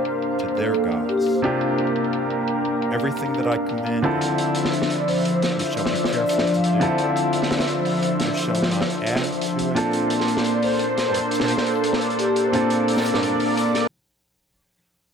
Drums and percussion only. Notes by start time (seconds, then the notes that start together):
0.05 closed hi-hat
0.22 closed hi-hat
0.40 closed hi-hat
0.48 closed hi-hat
0.57 closed hi-hat
0.66 closed hi-hat
0.74 closed hi-hat
0.92 closed hi-hat
1.09 closed hi-hat
1.26 closed hi-hat
1.44 closed hi-hat
1.61 closed hi-hat
1.78 closed hi-hat
1.87 closed hi-hat
1.96 closed hi-hat
2.04 closed hi-hat
2.13 closed hi-hat
2.30 closed hi-hat
2.48 closed hi-hat
2.65 closed hi-hat
2.82 closed hi-hat
3.00 closed hi-hat
3.17 closed hi-hat
3.26 closed hi-hat
3.34 closed hi-hat
3.43 closed hi-hat
3.52 closed hi-hat
3.69 closed hi-hat
3.78 closed hi-hat
3.86 closed hi-hat
4.04 closed hi-hat
4.21 closed hi-hat
4.38 closed hi-hat
4.55 closed hi-hat
4.65 snare, closed hi-hat
4.73 closed hi-hat
4.82 snare, closed hi-hat
4.90 closed hi-hat
5.08 closed hi-hat, open hi-hat
5.25 closed hi-hat
5.42 snare, closed hi-hat
5.59 closed hi-hat
5.77 closed hi-hat
5.86 snare
5.95 closed hi-hat
6.03 snare, closed hi-hat
6.12 closed hi-hat
6.21 closed hi-hat
6.29 closed hi-hat
6.38 snare
6.47 closed hi-hat
6.55 closed hi-hat
6.64 closed hi-hat
6.81 closed hi-hat
6.98 closed hi-hat
7.16 closed hi-hat
7.33 closed hi-hat
7.42 snare, closed hi-hat
7.51 snare, closed hi-hat
7.59 snare, closed hi-hat
7.68 closed hi-hat
7.85 closed hi-hat, open hi-hat
8.03 closed hi-hat
8.20 snare, closed hi-hat
8.37 closed hi-hat
8.55 closed hi-hat
8.62 snare
8.71 closed hi-hat
8.81 snare, closed hi-hat
8.89 closed hi-hat
8.98 closed hi-hat
9.06 closed hi-hat
9.15 snare
9.24 closed hi-hat
9.32 closed hi-hat
9.41 closed hi-hat
9.59 closed hi-hat
9.76 closed hi-hat
9.93 closed hi-hat
10.10 closed hi-hat
10.20 snare, closed hi-hat
10.28 closed hi-hat
10.37 snare, closed hi-hat
10.44 closed hi-hat
10.62 closed hi-hat, open hi-hat
10.79 closed hi-hat
10.98 snare, closed hi-hat
11.14 closed hi-hat
11.31 closed hi-hat
11.40 snare
11.48 closed hi-hat
11.57 snare, closed hi-hat
11.66 closed hi-hat
11.75 closed hi-hat
11.84 closed hi-hat
11.93 snare
12.01 closed hi-hat
12.10 closed hi-hat
12.19 closed hi-hat
12.36 closed hi-hat
12.53 closed hi-hat
12.70 closed hi-hat
12.88 closed hi-hat
12.97 snare, closed hi-hat
13.05 closed hi-hat
13.14 snare, closed hi-hat
13.23 closed hi-hat
13.40 closed hi-hat, open hi-hat
13.57 closed hi-hat
13.75 snare, closed hi-hat